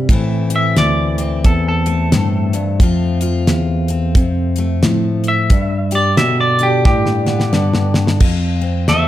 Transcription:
Already playing: C4
0.09 A2 E3 A3 C4 E4, kick, closed hi-hat
0.50 E4, closed hi-hat
0.56 E5
0.76 D2 E3 D5, snare, closed hi-hat
1.18 C4, closed hi-hat
1.44 E2 A4, kick, closed hi-hat
1.68 A4
1.86 A3, closed hi-hat
2.12 G2 A2, snare, closed hi-hat
2.53 G2, closed hi-hat
2.80 F2 F3 A3 C4 F4, kick, closed hi-hat
3.21 F4, closed hi-hat
3.47 E2, snare, closed hi-hat
3.88 C4, closed hi-hat
4.15 F2 C3, kick, closed hi-hat
4.56 A3, closed hi-hat
4.83 A2 F3, snare, closed hi-hat
5.24 closed hi-hat
5.28 E5
5.50 G2, kick, closed hi-hat
5.91 G4, closed hi-hat
5.95 D5
6.17 B2 D3 E5, snare, closed hi-hat
6.41 D5
6.59 D4, closed hi-hat
6.63 G4
6.85 G2 A2 G4, kick, snare
7.06 snare
7.26 B3, snare
7.40 snare
7.53 G2 D3, snare
7.74 snare
7.94 snare
8.07 snare
8.20 F2 F4, kick, crash
8.61 C4
8.88 E2 A3 A4 E5, snare, closed hi-hat

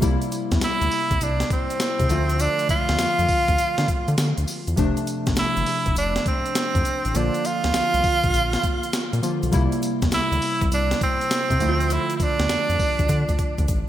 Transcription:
0.01 C2 C3 G3 A#3 E4, kick, closed hi-hat, tambourine, shaker
0.22 closed hi-hat, shaker
0.32 closed hi-hat, tambourine, shaker
0.51 E2, kick, snare, closed hi-hat, shaker
0.61 D2 E4, snare, closed hi-hat, tambourine, shaker
0.81 D2, closed hi-hat, shaker
0.91 open hi-hat, tambourine
1.11 C2, kick, closed hi-hat, shaker
1.21 C2 D4, closed hi-hat, tambourine, shaker
1.40 snare, closed hi-hat, shaker
1.50 C4, kick, closed hi-hat, shaker
1.70 closed hi-hat, shaker
1.80 snare, closed hi-hat, tambourine, shaker
2.00 C3, kick, closed hi-hat, shaker
2.09 D2 D3 F3 A3 F4, closed hi-hat, tambourine, shaker
2.29 closed hi-hat, shaker
2.39 D4, closed hi-hat, tambourine, shaker
2.59 closed hi-hat, shaker
2.69 F4, kick, closed hi-hat, tambourine, shaker
2.89 D2, snare, closed hi-hat, shaker
2.99 F2, snare, closed hi-hat, tambourine, shaker
3.19 F2, closed hi-hat, shaker
3.29 kick, open hi-hat, tambourine
3.48 D2, kick, closed hi-hat, shaker
3.58 closed hi-hat, tambourine, shaker
3.78 D3, snare, closed hi-hat, shaker
3.88 kick, closed hi-hat, shaker
4.08 D3, closed hi-hat, shaker
4.18 D3, snare, closed hi-hat, tambourine, shaker
4.38 D2, closed hi-hat, shaker
4.48 open hi-hat, tambourine, shaker
4.67 E2, closed hi-hat, shaker
4.76 F1 C3 F3 A3 D4, kick, closed hi-hat, tambourine, shaker
4.97 closed hi-hat, shaker
5.07 closed hi-hat, tambourine, shaker
5.26 A1, kick, snare, closed hi-hat, shaker
5.36 G1 E4, snare, closed hi-hat, tambourine, shaker
5.56 G1, closed hi-hat, shaker
5.66 open hi-hat, tambourine
5.86 F1, kick, closed hi-hat, shaker
5.96 F1 D4, closed hi-hat, tambourine, shaker
6.16 snare, closed hi-hat, shaker
6.26 C4, kick, closed hi-hat, shaker
6.45 closed hi-hat, shaker
6.55 snare, closed hi-hat, tambourine, shaker
6.75 F2, kick, closed hi-hat, shaker
6.85 closed hi-hat, tambourine, shaker
7.05 A1, closed hi-hat, shaker
7.14 A#1 D3 F3 A#3 D4 F4, closed hi-hat, tambourine, shaker
7.34 closed hi-hat, shaker
7.45 F4, closed hi-hat, tambourine, shaker
7.64 D2, snare, closed hi-hat, shaker
7.74 C2, snare, closed hi-hat, tambourine, shaker
7.94 C2, closed hi-hat, shaker
8.04 kick, open hi-hat, tambourine
8.23 A#1, kick, closed hi-hat, shaker
8.34 A#1, closed hi-hat, tambourine, shaker
8.53 snare, closed hi-hat, shaker
8.63 kick, closed hi-hat, shaker
8.83 closed hi-hat, shaker
8.93 snare, closed hi-hat, tambourine, shaker
9.13 A#2, closed hi-hat, shaker
9.22 D3 F3 A#3 F4, closed hi-hat, tambourine, shaker
9.43 B1, closed hi-hat, shaker
9.51 C2 C3 G3 A#3 E4, kick, closed hi-hat, tambourine, shaker
9.72 closed hi-hat, shaker
9.82 closed hi-hat, tambourine, shaker
10.02 E2, kick, snare, closed hi-hat, shaker
10.12 D2 E4, snare, closed hi-hat, tambourine, shaker
10.32 D2, closed hi-hat, shaker
10.42 open hi-hat, tambourine
10.61 C2, kick, closed hi-hat, shaker
10.71 C2 D4, closed hi-hat, tambourine, shaker
10.91 snare, closed hi-hat, shaker
11.01 C4, kick, closed hi-hat, shaker
11.21 closed hi-hat, shaker
11.31 snare, closed hi-hat, tambourine, shaker
11.50 C3, kick, closed hi-hat, shaker
11.60 D2 D3 F3 A3 E4, closed hi-hat, tambourine, shaker
11.69 F4
11.80 closed hi-hat, shaker
11.90 E4, closed hi-hat, tambourine, shaker
12.10 closed hi-hat, shaker
12.17 E4, kick, closed hi-hat, tambourine, shaker
12.23 D4
12.39 D2, snare, closed hi-hat, shaker
12.49 F2, snare, closed hi-hat, tambourine, shaker
12.69 F2, closed hi-hat, shaker
12.79 kick, open hi-hat, tambourine
12.99 D2, kick, closed hi-hat, shaker
13.09 D3, kick, closed hi-hat, shaker
13.28 D2, kick, closed hi-hat, shaker
13.39 kick, closed hi-hat, shaker
13.58 D2, kick, closed hi-hat, shaker
13.68 A1, kick, closed hi-hat, shaker

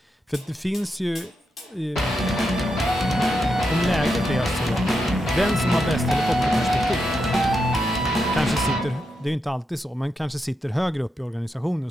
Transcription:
0.34 closed hi-hat
0.75 closed hi-hat
1.15 closed hi-hat
1.57 closed hi-hat
1.96 B0 B1 F#2 B2 B3 F#4 B4 D5, kick, open hi-hat
2.16 B0 B1 F#2, kick, snare
2.27 B0 B1 F#2, kick, snare
2.36 F#1 F#2 C#3, snare, open hi-hat
2.48 B0 B1 F#2, kick
2.58 B0 B1 F#2, kick
2.77 E1 E2 B2 E3 F#5, kick, open hi-hat
2.99 B0 B1 F#2, kick
3.10 B0 B1 F#2, kick
3.19 B0 B1 F#2 B2, snare, open hi-hat
3.41 B0 B1 F#2 F#5, kick
3.59 B0 B1 F#2 B2 E5
3.63 kick, open hi-hat
3.80 B1 F#2, kick
3.84 B0 D5, snare
3.92 B0 B1 F#2, kick
4.02 F#1 F#2 C#3, snare, open hi-hat
4.12 B0 B1 F#2, kick
4.24 B0 B1 F#2, kick
4.43 E1 E2 B2 E3, kick, open hi-hat
4.65 B0 B1 F#2, kick
4.76 B0 B1 F#2, kick
4.86 B0 B1 F#2 B2, snare, open hi-hat
5.07 B0 B1 F#2, kick
5.26 E1 E2 B2 E3 F#4 E5, kick, open hi-hat
5.48 E1 E2 B2, kick
5.59 E1 E2 B2, kick
5.67 B1 B2 F#3
5.71 snare, open hi-hat
5.78 E1 E2 B2, kick
5.89 E1 E2 B2, kick
6.09 A1 A2 E3 A3 F#5, kick, open hi-hat
6.30 E1 E2 B2, kick
6.41 D1 D2 A2 D3, kick
6.52 snare, open hi-hat
6.70 E1 E2 B2 F#5, kick
6.82 F#1 F#2 C#3, kick
6.90 E1 E2 B2 E3 E5, kick, open hi-hat
7.13 E1 E2 B2, kick
7.24 E1 E2 B2, kick, snare
7.33 B1 B2 F#3 G5, snare, open hi-hat
7.44 E1 E2 B2, kick
7.53 E1 E2 B2 A5, kick
7.73 A1 A2 E3 A3 B5, kick, open hi-hat
7.94 E1 E2 B2, kick
8.05 D1 D2 A2 D3, kick
8.15 snare, open hi-hat
8.35 E1 E2 B2, snare
8.44 F#1 F#2 C#3, snare
8.53 B0 B1 F#2 B2 B3 F#4 C#5 D5 B5, kick, crash

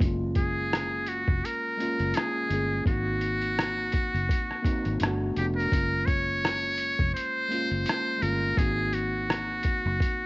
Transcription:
0.00 F#1 G#3 A#3 C#4, kick, closed hi-hat
0.05 F4
0.35 G#4, kick, closed hi-hat
0.73 cross-stick, closed hi-hat
1.06 F#4, closed hi-hat
1.28 F1, kick
1.45 A#4, closed hi-hat
1.77 G#3 A#3 C#4, closed hi-hat
1.82 F4
2.00 F#1, closed hi-hat
2.14 G#4, cross-stick, closed hi-hat
2.49 G1 G#3 A#3 C#4, closed hi-hat
2.54 G#4
2.85 G#1 A#3 C4 D#4 F#4, kick, closed hi-hat
2.90 F#4
3.21 closed hi-hat
3.42 closed hi-hat
3.59 cross-stick, closed hi-hat
3.92 kick, closed hi-hat
4.14 F#1, closed hi-hat
4.29 kick, closed hi-hat
4.51 cross-stick
4.62 A#3 C4 D#4, kick, closed hi-hat
4.67 F#4
4.85 G#1, closed hi-hat
5.00 G1 A3 B3, cross-stick, closed hi-hat
5.04 D4 F#4
5.36 F1 A3 B3 D4 G4, closed hi-hat
5.41 F#4
5.56 A#4
5.60 closed hi-hat
5.70 F#1 G#3 A#3 C#4, kick, closed hi-hat
5.75 F4
6.06 C#5, kick, closed hi-hat
6.45 cross-stick, closed hi-hat
6.78 closed hi-hat
6.99 F1, kick
7.15 C5, closed hi-hat
7.49 G#3 A#3 C#4, closed hi-hat
7.54 F4
7.71 F#1, closed hi-hat
7.86 cross-stick, closed hi-hat
8.18 G#3 A#3 C#4
8.22 G1 F4 A#4, closed hi-hat
8.56 G#1 A#3 C4 D#4 G#4, kick, closed hi-hat
8.61 F#4
8.93 F#4, closed hi-hat
9.30 cross-stick, closed hi-hat
9.63 kick, closed hi-hat
9.86 F#1
10.00 kick, closed hi-hat

